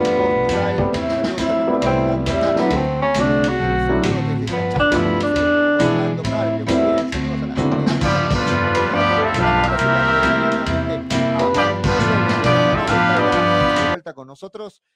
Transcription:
Already playing: G3 A3 B3 D4 F4
0.04 E2 G2 F3 B3 D4, kick, ride
0.18 D2
0.33 B1
0.48 F2 G2 F3 B3 D4, kick, hi-hat pedal, ride
0.77 G3 A3 B3 C4 G4, muted upright bass stroke, kick
0.93 E2 A2 G3 C4 E4, kick, ride
1.09 snare
1.22 muted upright bass stroke, snare
1.38 D2 A2 G3 C4 E4, kick, hi-hat pedal, ride
1.67 G3 A3 B3 C4 E4
1.81 C2 A2 G3 C4 E4, kick, ride
1.86 C4
2.14 E3
2.26 E2 A2 G3 C4 E4, kick, hi-hat pedal, ride
2.32 G3
2.42 snare
2.56 F#3 A3 B3 C4 D4 E4, snare
2.70 D2 D3 A3 C4 F#4, kick, ride
2.76 C4
3.02 C#4
3.14 C2 D3 A3 C4 F#4, kick, hi-hat pedal, ride
3.20 D4
3.44 ride
3.48 F#4
3.58 B1 D3 A3 C4 F#4, kick
3.89 F#3 A3 C4 D4 E4
4.02 A1 D3 A3 C4 F#4, kick, hi-hat pedal, ride
4.47 G1 G2 F3 B3 D4, kick, ride
4.52 B3
4.76 D4, kick
4.91 D2 G2 F3 G3 A3 B3 D4 E4 F4, kick, hi-hat pedal, ride
5.20 D4, ride
5.35 E2 E3 B3 D4 G#4, kick, ride
5.79 B2 E3 G#3 B3 D4 E4 G#4, kick, hi-hat pedal, ride
6.23 A2 G3 C4 E4, kick, ride
6.67 E2 A2 G3 A3 B3 C4 E4, kick, hi-hat pedal, ride
6.97 muted upright bass stroke, ride
7.12 D2 D3 A3 C4 F#4, kick, ride
7.55 F#2 D3 F#3 A3 C4 D4 E4 F#4, hi-hat pedal, mid tom
7.71 mid tom
7.86 snare
8.00 G2 F3 B3 D4 F4 G4 D5, kick, crash
8.31 D3 F3 G3 B3 D4 F4 B4, kick, crash
8.45 F2 G2 F3 B3 D4, hi-hat pedal
8.74 G3 D4 F4 B4, ride
8.89 D2 G2 F3 B3 D4, kick
8.94 B3 F4 G4 D5
9.18 G3 D4 F4 A4
9.22 C4 E4 F4 A4 E5
9.33 B1 G2 F3 B3 D4 F4, kick, hi-hat pedal, ride
9.39 D4 G4 B4 F5
9.63 G3 A#3 E4 G4 A#4 E5, ride
9.68 C4
9.77 C2 C3 G3 A#3 E4, kick, ride
10.21 D2 C3 G3 A#3 E4, kick, hi-hat pedal, ride
10.51 ride
10.65 E2 C3 G3 A#3 E4, kick, ride
10.95 muted upright bass stroke
11.10 F2 C3 G3 A#3 E4, kick, hi-hat pedal, ride
11.38 G3 D4 F4 B4, ride
11.53 G2 F3 B3 D4 F4 G4, kick, ride
11.58 D5
11.82 D3 F3 G3 B3 D4 F4 B4, kick, crash
11.98 G2 A2 F3 B3 D4, hi-hat pedal
12.29 snare, ride
12.41 G2 B2 F3 B3 D4 G4, kick, snare, ride
12.45 D4 F4 D5
12.72 C4 E4 F4 A4 E5, muted upright bass stroke, kick
12.87 G2 A2 F3 B3 D4 F4 G4 B4 F5, kick, hi-hat pedal, ride
13.15 F3 G3 B3 D4 F4 G4 B4 D5, ride
13.31 G2 F3 B3 D4, kick, ride
13.61 kick
13.74 F2 G2 F3 B3 D4, kick, hi-hat pedal, ride

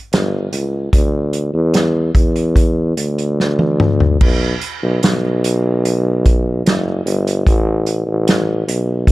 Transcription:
0.12 G1, snare, closed hi-hat
0.52 C#2, closed hi-hat
0.93 D2, kick, closed hi-hat
1.33 closed hi-hat
1.54 E2
1.74 snare, closed hi-hat
2.15 E2, kick, closed hi-hat
2.36 closed hi-hat
2.56 kick, closed hi-hat
2.97 D2, closed hi-hat
3.18 closed hi-hat
3.40 snare
3.59 high tom
3.80 mid tom
4.00 floor tom
4.21 B1, kick, crash
4.61 closed hi-hat
4.82 B1
5.03 B1, snare, closed hi-hat
5.44 closed hi-hat
5.85 closed hi-hat
6.26 kick, closed hi-hat
6.65 F#1, snare, closed hi-hat
7.05 G1, closed hi-hat
7.27 closed hi-hat
7.47 A1, kick, closed hi-hat
7.86 closed hi-hat
8.06 A1
8.28 snare, closed hi-hat
8.67 B1, closed hi-hat
9.07 kick, closed hi-hat

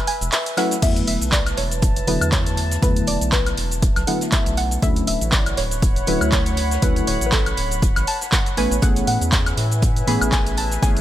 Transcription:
Already playing: B4 E5 G#5
0.07 G#5, closed hi-hat, open hi-hat
0.21 E1, closed hi-hat, cabasa
0.32 E5, snare, clap, closed hi-hat, open hi-hat, cabasa
0.46 closed hi-hat, cabasa
0.57 F#3 A3 C#4 E4 B4 F#5, snare, closed hi-hat, open hi-hat, high woodblock
0.71 snare, closed hi-hat, cabasa
0.82 E2 D3 F#3 A3 B3 E4 E5, kick, closed hi-hat, crash, cabasa
0.96 closed hi-hat, cabasa
1.02 A5
1.07 E1 E5, closed hi-hat, open hi-hat
1.21 B1, closed hi-hat, cabasa
1.32 D5, kick, snare, clap, closed hi-hat, cabasa
1.46 snare, closed hi-hat, cabasa, high woodblock
1.57 E1 C#5, snare, closed hi-hat, open hi-hat
1.71 closed hi-hat, cabasa
1.82 kick, closed hi-hat, cabasa
1.96 closed hi-hat, cabasa
2.07 E1 D3 F#3 A3 B3 E4 B4, closed hi-hat, open hi-hat
2.21 E2, closed hi-hat, cabasa, high woodblock
2.32 C#5, kick, snare, clap, closed hi-hat, open hi-hat, cabasa
2.46 closed hi-hat, cabasa
2.57 closed hi-hat, open hi-hat
2.71 snare, closed hi-hat, cabasa
2.82 E2 D3 F#3 A3 B3 E4 B4, kick, closed hi-hat, cabasa
2.96 closed hi-hat, cabasa
3.07 E1 D5, closed hi-hat, open hi-hat
3.21 B1, closed hi-hat, cabasa
3.32 B4, kick, snare, clap, closed hi-hat, cabasa
3.46 snare, closed hi-hat, cabasa, high woodblock
3.57 E1, closed hi-hat, open hi-hat
3.71 closed hi-hat, cabasa
3.82 kick, closed hi-hat, cabasa
3.96 B1, snare, closed hi-hat, cabasa, high woodblock
4.07 D3 F#3 A3 B3 E4 F#5, closed hi-hat, open hi-hat
4.21 snare, closed hi-hat, cabasa
4.32 E5, kick, snare, clap, closed hi-hat, cabasa
4.46 B1, closed hi-hat, cabasa
4.57 F#5, closed hi-hat, open hi-hat
4.71 closed hi-hat, cabasa
4.82 D2 D3 F#3 A3 C#4 E4 C#5 E5, kick, closed hi-hat, cabasa
4.93 F#5, closed hi-hat
4.97 cabasa
5.07 D1 E5 B5, closed hi-hat, open hi-hat
5.21 A1, closed hi-hat, cabasa
5.32 D5, kick, snare, clap, closed hi-hat, cabasa
5.46 snare, closed hi-hat, cabasa, high woodblock
5.57 D1 C#5, snare, closed hi-hat, open hi-hat
5.71 closed hi-hat, cabasa
5.82 kick, closed hi-hat, cabasa
5.96 closed hi-hat, cabasa
6.07 D1 D3 F#3 A3 C#4 E4 B4, closed hi-hat, open hi-hat
6.21 D2, closed hi-hat, cabasa, high woodblock
6.32 C#5, kick, snare, clap, closed hi-hat, open hi-hat, cabasa
6.46 closed hi-hat, cabasa
6.57 closed hi-hat, open hi-hat
6.71 snare, closed hi-hat, cabasa
6.82 D2 D3 F#3 A3 C#4 E4 B4, kick, closed hi-hat, cabasa
6.96 closed hi-hat, cabasa
7.07 D1 C#5, closed hi-hat, open hi-hat
7.21 A1, closed hi-hat, cabasa
7.26 B4
7.32 A4, kick, snare, clap, closed hi-hat, cabasa
7.46 snare, closed hi-hat, cabasa, high woodblock
7.57 D1, closed hi-hat, open hi-hat
7.71 closed hi-hat, cabasa
7.82 kick, closed hi-hat, cabasa
7.96 A1, snare, closed hi-hat, cabasa, high woodblock
8.07 A5, closed hi-hat, open hi-hat
8.21 snare, closed hi-hat, cabasa
8.32 F#5, kick, snare, clap, closed hi-hat, cabasa
8.46 closed hi-hat, cabasa
8.57 A1 E3 A3 B3 C#4 B4 G#5, closed hi-hat, open hi-hat
8.71 A1, closed hi-hat, cabasa
8.82 A1 E3 A3 B3 C#4 G#4 F#5, kick, closed hi-hat, cabasa
8.90 E5
8.96 closed hi-hat, cabasa
9.07 A2 F#5 G#5, closed hi-hat, open hi-hat
9.21 E2, closed hi-hat, cabasa
9.32 kick, snare, clap, closed hi-hat, cabasa
9.46 snare, closed hi-hat, cabasa, high woodblock
9.57 A2, snare, closed hi-hat, open hi-hat
9.71 closed hi-hat, cabasa
9.82 kick, closed hi-hat, cabasa
9.96 closed hi-hat, cabasa
10.07 A2 E3 A3 B3 C#4 G#4 B5, closed hi-hat, open hi-hat
10.21 A1, closed hi-hat, cabasa, high woodblock
10.32 G#5, kick, snare, clap, closed hi-hat, open hi-hat, cabasa
10.46 closed hi-hat, cabasa
10.57 A5, closed hi-hat, open hi-hat
10.72 snare, closed hi-hat, cabasa
10.82 A1 E3 A3 B3 C#4 G#4 G#5, kick, closed hi-hat, cabasa
10.97 closed hi-hat, cabasa

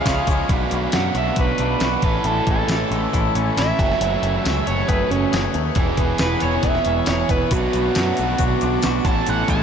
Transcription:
Already playing: G#4 C#5 F5 C#6
0.06 C#2 C#3 F3 G#3 C#4 F4 G#4, kick, snare, closed hi-hat, tambourine, shaker
0.27 C#2 C#3 F3 G#3 C#4 F4 G#4, kick, closed hi-hat, shaker
0.49 B1 B2 F#3 B3 D4 F#4 B4 D5 F#5 B5, kick, closed hi-hat
0.71 B1 A3, closed hi-hat
0.92 F#2 F#3 F#5, snare, closed hi-hat, tambourine
1.15 B1 A3 E5, closed hi-hat
1.36 B1 F#4, kick, closed hi-hat
1.40 B4
1.58 B1 D4, closed hi-hat
1.80 B1 F#4, snare, closed hi-hat, tambourine
2.02 A1 A2 E3 C#4 A4 B4 E5 G#5 C#6, kick, closed hi-hat
2.24 A1 A2 A4, closed hi-hat
2.47 A1 G#3 A4, kick, closed hi-hat
2.68 A1 E3, snare, closed hi-hat, tambourine
2.91 A1 G#3, closed hi-hat
3.13 A1 E4, kick, closed hi-hat
3.35 A1 C#4, closed hi-hat
3.57 A1 E4 E5, snare, closed hi-hat, tambourine
3.78 F#1 F#2 C#3 F#3 A3 C#4 F#5 C#6, kick, closed hi-hat
3.92 snare
4.00 F#1 F#3, closed hi-hat
4.22 F#1 A3, closed hi-hat
4.43 C#2 F#3 E5, snare, closed hi-hat, tambourine
4.66 F#1 A3 C#5, closed hi-hat
4.88 F#1 G#4 B4, kick, closed hi-hat
5.10 F#1 C#4, closed hi-hat
5.32 F#1 G#4, snare, closed hi-hat, tambourine
5.54 D#2 A3, closed hi-hat
5.75 E1 E2 B2 E3 B3 E4 G#4 B4 E5, kick, closed hi-hat
5.97 E1 B3, kick, closed hi-hat
6.18 E1 E3 B4, snare, closed hi-hat, tambourine
6.40 E1 B3 C#5, closed hi-hat
6.63 E1 G#4 E5, kick, closed hi-hat
6.75 snare
6.85 E1 C#4, closed hi-hat
7.06 E1 G#4 C#5, snare, closed hi-hat, tambourine
7.28 E1 B3 B4, kick, closed hi-hat
7.51 B1 B2 F#3 B3 D4 F#4 F#5 A5 D6, kick, closed hi-hat, shaker
7.72 B1 A3, closed hi-hat, shaker
7.95 F#2 F#3, snare, closed hi-hat, tambourine, shaker
8.17 B1 A3, closed hi-hat, shaker
8.38 B1 F#4, kick, closed hi-hat, shaker
8.61 B1 D4, closed hi-hat, shaker
8.82 B1 F#4, snare, closed hi-hat, tambourine, shaker
9.04 A1 A2 E3 C#4 A4 E5 G#5 A5 C#6, kick, closed hi-hat, shaker
9.26 A1 A2 F#5, closed hi-hat, shaker
9.47 A1 G#3 A5, kick, closed hi-hat, shaker

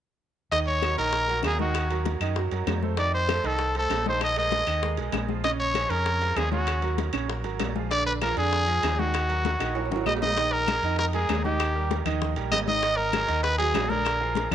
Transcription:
0.52 D#2 D#3 D#4 D#5, high bongo, high conga, high timbale
0.67 C#5, high conga
0.82 F#3 F#4 A#4, high bongo, high conga, high timbale, low timbale, claves
0.97 A#1 D#3 D#4 A#4 D#5, high bongo, high conga, high timbale
1.13 high bongo, high conga
1.28 F#3 F#4 A#4, high bongo, high conga, high timbale
1.43 D#2 G#4, high bongo, low bongo, high conga, high timbale, low timbale, claves
1.59 D#3 D#4 F#4 D#5, high bongo, high conga
1.74 high bongo, high timbale, claves
1.90 F#3 F#4 A#4, high conga, high timbale
2.05 high bongo, high conga, high timbale, low timbale
2.20 F#2 D#3 D#4 D#5, high bongo, high conga, high timbale, claves
2.36 F#3 F#4 A#4, high bongo, high conga
2.51 F#2 F#3 F#4 A#4, high bongo, high conga, high timbale
2.66 F2, high bongo, low bongo, high conga, high timbale, low timbale, claves
2.82 A3 A4 C5, high bongo, high conga
2.97 D#3 D#4 D5 D#5, high bongo, high timbale
3.14 C5, high conga
3.28 A3 A4 C5, high bongo, high conga, high timbale, low timbale, claves
3.44 C2 D#3 D#4 A4 D#5, high bongo, high conga, high timbale
3.59 high bongo, high conga
3.75 A3 A4 C5, high bongo, high conga, high timbale
3.90 A#1, high bongo, low bongo, high conga, high timbale, low timbale, claves
4.06 D#3 D#4 C5 D#5, high bongo, high conga
4.21 D#5, high bongo, high conga, high timbale, claves
4.36 G#3 G#4 A#4 D#5, high conga, high timbale
4.51 high bongo, high conga, high timbale, low timbale
4.67 D#2 D#3 D#4 D#5, high bongo, high conga, high timbale, claves
4.82 G#3 G#4 A#4, high bongo, high conga
4.97 B1 G#3 G#4 A#4, high bongo, high conga, high timbale
5.12 A#1, high bongo, low bongo, high conga, high timbale, low timbale, claves
5.29 F3 F4 G#4, high bongo, high conga
5.44 C#3 C#4 C#5 D#5, high bongo, high conga, high timbale
5.59 C#5, high conga
5.74 F3 F4 G#4, high bongo, high conga, high timbale, low timbale, claves
5.89 F2 C#3 C#4 A#4 C#5, high bongo, high conga, high timbale
6.06 high bongo, high conga
6.21 F3 F4 G#4, high bongo, high conga, high timbale
6.36 D#2 G#4, high bongo, low bongo, high conga, high timbale, low timbale, claves
6.52 C#3 C#4 F#4 C#5, high bongo, high conga
6.67 high bongo, high timbale, claves
6.82 F#3 F#4 A#4, high conga, high timbale
6.98 high bongo, high conga, high timbale, low timbale
7.13 A#1 C#3 C#4 C#5, high bongo, high conga, high timbale, claves
7.28 F#3 F#4 A#4, high bongo, high conga
7.44 G#1 F#3 F#4 A#4, high bongo, high conga, high timbale
7.60 A#1, high bongo, low bongo, high conga, high timbale, low timbale, claves
7.76 F3 F4 G#4, high bongo, high conga
7.91 D3 D4 D5, high bongo, high conga, high timbale
8.07 B4, high conga
8.21 F3 F4 G#4 A#4, high bongo, high conga, high timbale, low timbale, claves
8.37 F2 D3 D4 G#4 D5, high bongo, high conga, high timbale
8.53 high bongo, high conga
8.67 F3 F4 G#4, high bongo, high conga, high timbale
8.83 D#2, high bongo, low bongo, high conga, high timbale, low timbale, claves
8.98 D#3 D#4 F#4 D#5, high bongo, high conga
9.14 high bongo, high conga, high timbale, claves
9.29 F#3 F#4 A#4, high conga, high timbale
9.45 high bongo, high conga, high timbale, low timbale
9.59 A#1 D#3 D#4 D#5, high bongo, high conga, high timbale, claves
9.75 F#3 F#4 A#4, high conga, high timbale
9.86 high timbale
9.91 G#1 F#3 F#4 A#4, low bongo, high conga
9.96 high timbale
10.06 A#1 D#5, high conga, low timbale, claves
10.17 low timbale
10.22 G#3 G#4 A#4 D#5, low bongo, high conga
10.26 low timbale
10.37 D#3 D#4 D#5, high bongo, high timbale
10.53 A#4, high conga
10.67 G#3 G#4 A#4, high bongo, high conga, high timbale, low timbale, claves
10.82 F2 D#3 D#4 D#5, high conga, high timbale
10.99 A#4, high bongo, high conga
11.13 G#3 G#4 A#4, high bongo, high conga, high timbale
11.29 D#2, high bongo, low bongo, high conga, high timbale, low timbale, claves
11.45 D#3 D#4 G4 D#5, high bongo, high conga
11.60 high bongo, high timbale, claves
11.75 G3 G4 A#4, high conga
11.91 high bongo, high conga, high timbale, low timbale
12.05 D#2 D#3 D#4 D#5, low conga, high timbale, claves
12.22 high bongo, high conga, low conga
12.36 A#1 G3 G4 A#4, high bongo, high conga, high timbale
12.51 G#1 D#5, high bongo, low bongo, high conga, high timbale, low timbale, claves
12.67 D#3 D#4 D#5, high bongo, high conga
12.82 D#3 D#4 D#5, high bongo, high timbale
12.97 A#4, high conga
13.13 F#3 F#4 G#4, high bongo, high conga, high timbale, low timbale, claves
13.28 D#2 D#3 D#4 D#5, high conga, high timbale
13.43 B4, high bongo, high conga
13.58 F#3 F#4 G#4, high bongo, high conga, high timbale
13.74 A#1, high bongo, low bongo, high conga, high timbale, low timbale, claves
13.90 D3 D4 A#4 D5, high bongo, high conga
14.05 high bongo, high conga, high timbale, claves
14.20 F3 F4 G#4, high conga
14.35 high bongo, high conga, high timbale, low timbale
14.51 F2, low conga

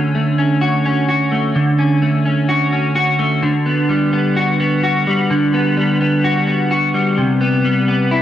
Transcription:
Already playing: D3 A3 C#4 F#4
0.15 A3
0.38 C#4
0.61 F#4
0.86 C#4
1.08 F#4
1.32 A3
1.55 D3
1.79 C#4
2.02 A3
2.25 C#4
2.49 F#4
2.73 C#4
2.95 F#4
3.19 A3
3.42 D3
3.66 B3
3.89 G3
4.13 B3
4.37 F#4
4.60 B3
4.83 F#4
5.07 G3
5.30 D3
5.54 B3
5.77 G3
6.01 B3
6.24 F#4
6.47 B3
6.71 F#4
6.94 G3
7.18 C3
7.41 B3
7.65 G3
7.88 B3
8.11 E4

